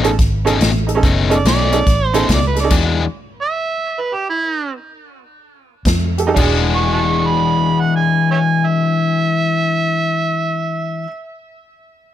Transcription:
Already playing: fingered electric bass A1
0.03 honky-tonk piano C#4 D#4 A4, closed hi-hat
0.19 fingered electric bass G#1, kick, snare, closed hi-hat
0.45 overdriven electric guitar B2 A3 C#4 D#4, honky-tonk piano C#4 D#4 A4, closed hi-hat
0.61 fingered electric bass A1, snare, closed hi-hat
0.87 honky-tonk piano D#4 A4, closed hi-hat
0.95 honky-tonk piano C#4 D#4 A4
1.03 fingered electric bass F#1, overdriven electric guitar B2 A3 C#4 D#4, kick, closed hi-hat
1.29 honky-tonk piano C#4 D#4 A4, closed hi-hat
1.36 harmonica D5
1.45 fingered electric bass B1, overdriven electric guitar B2 A3 C#4 D#4, harmonica D5, snare, closed hi-hat
1.72 honky-tonk piano C#4 D#4 A4, closed hi-hat
1.87 fingered electric bass A1, kick, snare, closed hi-hat
2.06 harmonica C5
2.13 overdriven electric guitar B2 A3 C#4 D#4, honky-tonk piano C#4 D#4 A4, closed hi-hat
2.28 fingered electric bass C#2, kick, snare, closed hi-hat
2.34 harmonica D5
2.47 harmonica B4
2.55 honky-tonk piano D#4 A4, snare, closed hi-hat
2.60 honky-tonk piano C#4 D#4, harmonica D5
2.65 honky-tonk piano A4
2.71 fingered electric bass E2, overdriven electric guitar E3 G#3 D4 F#4, kick, closed hi-hat, crash
3.42 harmonica E5
4.01 harmonica B4
4.14 harmonica G4
4.30 harmonica E4
5.85 fingered electric bass F2, kick, snare, closed hi-hat
6.18 honky-tonk piano G4 A4, closed hi-hat
6.27 honky-tonk piano D#4 G4 A4
6.34 fingered electric bass E1, overdriven electric guitar E3 G#3, honky-tonk piano D4 F#4, kick, crash
6.39 overdriven electric guitar D4 F#4, honky-tonk piano G#4
6.75 harmonica C#6
6.93 harmonica F#5 A5 C#6
7.26 harmonica B5
7.80 harmonica F#5
7.96 harmonica G#5
8.31 harmonica C#5 E5 G#5
8.67 harmonica E5

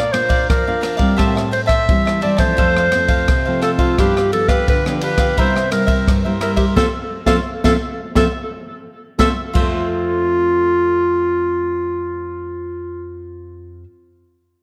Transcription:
Already playing: nylon-string guitar A#2, clarinet D5, cavaquinho F5
0.00 cavaquinho A#4 D5
0.13 nylon-string guitar A#3 D4 F4, clarinet C5, muted cavaquinho stroke, cross-stick, ride
0.29 cavaquinho A#4 D5 F5, kick, ride
0.50 nylon-string guitar F3, clarinet A#4, kick, cross-stick, ride
0.67 nylon-string guitar A#3 D4 F4, cavaquinho A#4 D5 F5
0.81 cavaquinho D4 A#4 D5 F5, cross-stick, ride
0.97 nylon-string guitar G3 C4 E4, cavaquinho A#4 D5 F5, kick, ride
1.17 nylon-string guitar A2, cavaquinho G4 C5 E5 A5, kick, cross-stick, ride
1.35 cavaquinho C5 E5 A5, cross-stick
1.51 clarinet C5, muted cavaquinho stroke, ride
1.66 cavaquinho C5 E5 A5, clarinet E5, kick, cross-stick, ride
1.89 nylon-string guitar E3 G3 C4 E4, kick, ride
2.05 cavaquinho C5 E5 A5, cross-stick
2.21 nylon-string guitar G3 C4 E4, cavaquinho G4 C5 E5 A5, clarinet D5, ride
2.37 nylon-string guitar F3 A3 C4, cavaquinho C5 E5 A5, clarinet C5, kick, cross-stick, ride
2.57 nylon-string guitar F2, cavaquinho F4 A4 C5 F5, kick, ride
2.77 cavaquinho A4 C5 F5, cross-stick
2.92 nylon-string guitar F3 A3 C4, muted cavaquinho stroke, cross-stick, ride
3.08 cavaquinho A4 C5 F5, kick, ride
3.28 nylon-string guitar C3, kick, cross-stick, ride
3.45 nylon-string guitar F3 A3 C4, cavaquinho A4 C5 F5
3.62 cavaquinho F4 A4 C5 F5, clarinet A4, cross-stick, ride
3.79 clarinet F4, cavaquinho A4 C5 F5, kick, ride
3.98 nylon-string guitar G2 F3 B3 D4, cavaquinho D4 G4 B4 F5, clarinet G4, kick, cross-stick, ride
4.16 cavaquinho G4 B4 F5, cross-stick
4.32 nylon-string guitar F3 B3 D4, clarinet A4, muted cavaquinho stroke, ride
4.48 cavaquinho G4 B4 F5, clarinet B4, kick, cross-stick, ride
4.68 nylon-string guitar D3, clarinet B4, kick, ride
4.86 nylon-string guitar F3 B3 D4, cavaquinho G4 B4 F5, cross-stick
5.01 cavaquinho D4 G4 B4 F5, clarinet B4, ride
5.18 cavaquinho G4 B4 F5, kick, cross-stick, ride
5.37 nylon-string guitar C3 G3 A#3 E4, cavaquinho E4 A#4 C5 E5, clarinet C5, kick, ride
5.55 cavaquinho A#4 C5 E5, cross-stick
5.71 nylon-string guitar G3 A#3 E4, clarinet A#4, muted cavaquinho stroke, cross-stick, ride
5.87 cavaquinho A#4 C5 E5, kick, ride
6.07 nylon-string guitar G2, kick, cross-stick, ride
6.25 nylon-string guitar G3 A#3 E4, cavaquinho A#4 C5 E5
6.41 cavaquinho E4 A#4 C5 E5, clarinet A#4, cross-stick, ride
6.56 clarinet G4, cavaquinho A#4 C5 E5, kick, ride
6.76 nylon-string guitar F3 A3 C4, clarinet A4, cavaquinho C5 E5 F5, kick, snare
7.26 nylon-string guitar F3 A3 C4, clarinet A4, cavaquinho C5 E5 F5, kick, snare
7.64 nylon-string guitar F3 A3 C4, clarinet A4, cavaquinho C5 E5 F5, kick, snare
8.15 nylon-string guitar F3 A3 C4, clarinet A4, cavaquinho C5 E5 F5, kick, snare
9.18 nylon-string guitar F3 A3 C4, clarinet A4, cavaquinho C5 E5 F5, kick, snare
9.53 nylon-string guitar F2, cavaquinho F4 A4 C5 E5, clarinet F4, kick, crash
9.58 nylon-string guitar A3 C4

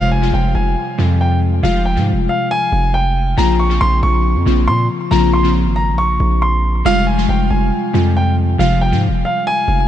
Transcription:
Already playing: 808-style bass F1, synth keys C3 F3 G3 G#3 F4
0.12 grand piano G#5
0.21 synth keys C3 F3 G3 G#3 F4
0.33 808-style bass F1, grand piano G5
0.55 808-style bass F1, grand piano G#5
0.98 808-style bass F2, synth keys C3 F3 G3 G#3 F4
1.21 grand piano G5
1.63 808-style bass F1, synth keys C3 F3 G3 G#3 F4, grand piano F5
1.85 grand piano G5
1.95 808-style bass G#2, synth keys C3 F3 G3 G#3 F4
2.13 808-style bass F1
2.29 grand piano F5
2.51 grand piano G#5
2.72 808-style bass F1
2.94 grand piano G5
3.37 808-style bass A#1, synth keys C#3 F3 A#3 C4 F4, grand piano A#5
3.59 grand piano C#6
3.69 synth keys C#3 F3 A#3 C4 F4
3.81 808-style bass A#1, grand piano C6
4.03 808-style bass A#1, grand piano C#6
4.35 808-style bass F2
4.46 808-style bass A#1, synth keys C#3 F3 A#3 C4 F4
4.68 808-style bass A#2, grand piano C6
5.11 808-style bass A#1, synth keys C#3 F3 A#3 C4 F4, grand piano A#5
5.34 grand piano C6
5.43 synth keys C#3 F3 A#3 C4 F4
5.66 808-style bass G#1
5.76 grand piano A#5
5.93 808-style bass A#1
5.98 grand piano C#6
6.20 808-style bass A#1
6.42 grand piano C6
6.85 808-style bass F1, synth keys C3 F3 G3 G#3 F4, grand piano F5
7.07 grand piano G#5
7.17 synth keys C3 F3 G3 G#3 F4
7.29 808-style bass F1, grand piano G5
7.50 808-style bass F1, grand piano G#5
7.93 808-style bass F2, synth keys C3 F3 G3 G#3 F4
8.17 grand piano G5
8.58 808-style bass F1, synth keys C3 F3 G3 G#3 F4, grand piano F5
8.81 grand piano G5
8.91 808-style bass G#2, synth keys C3 F3 G3 G#3 F4
9.08 808-style bass F1
9.25 grand piano F5
9.47 grand piano G#5
9.68 808-style bass F1

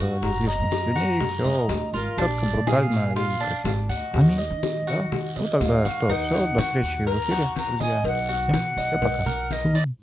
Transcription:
Already playing: cuban tres F#4
0.22 upright bass F#1, flute A#5, high bongo, high conga, long guiro
0.47 cuban tres D#5, flute A#5, high bongo, high conga
0.58 upright bass F#2
0.71 high bongo, high conga, short guiro
0.96 cuban tres F#4, high conga, short guiro
1.20 high bongo, high conga, low conga, long guiro
1.45 cuban tres D#5, high bongo, high conga, low conga
1.68 upright bass D2, high bongo, low bongo, high conga, short guiro
1.93 upright bass G#1, cuban tres F4, flute A#4, high bongo, short guiro
2.17 upright bass A#1, cuban tres D4, flute D5, high bongo, high conga, long guiro
2.43 high bongo, high conga
2.54 upright bass A#2
2.67 cuban tres G#4, flute F5, high bongo, high conga, short guiro
2.92 high bongo, short guiro
3.16 cuban tres F4, flute F5, high bongo, high conga, long guiro
3.40 cuban tres D4, high conga
3.64 upright bass G#1, flute F5, high bongo, low bongo, high conga, short guiro
3.89 upright bass D2, cuban tres F#4, flute D#5, high bongo, high conga, short guiro
4.13 upright bass D#2, high bongo, high conga, long guiro
4.38 cuban tres D#5, high bongo, high conga
4.50 upright bass D#3
4.63 high bongo, high conga, short guiro
4.87 cuban tres F#4, high conga, short guiro
5.12 high bongo, high conga, low conga, long guiro
5.36 cuban tres D#5, high bongo, high conga, low conga
5.60 upright bass D2, flute F5, high bongo, low bongo, high conga, short guiro
5.85 upright bass D#3, cuban tres F#4, high bongo, high conga, short guiro
6.09 upright bass D#2, cuban tres D#4, flute F#5, cowbell, high conga, long guiro
6.34 cowbell, high conga
6.58 upright bass D#3, cuban tres F#4, cowbell, high conga, short guiro
6.82 upright bass D#2, high conga, short guiro
7.07 cuban tres A#4, flute A#5, cowbell, high conga, long guiro
7.31 cuban tres F#4, cowbell, high conga
7.56 flute A#5, cowbell, high conga, short guiro
7.80 cuban tres D#5, flute G#5, high conga, short guiro
8.04 upright bass B1, flute F#5, cowbell, high conga, long guiro
8.29 cuban tres F#4, flute F#5, high conga
8.52 upright bass B2, cowbell, high conga, short guiro
8.77 upright bass B1, cuban tres D#5, high conga, short guiro
9.02 cowbell, high conga, low conga, long guiro
9.26 cuban tres A#4, high conga, low conga
9.51 flute D#5, cowbell, high conga, short guiro
9.75 cuban tres D5, short guiro

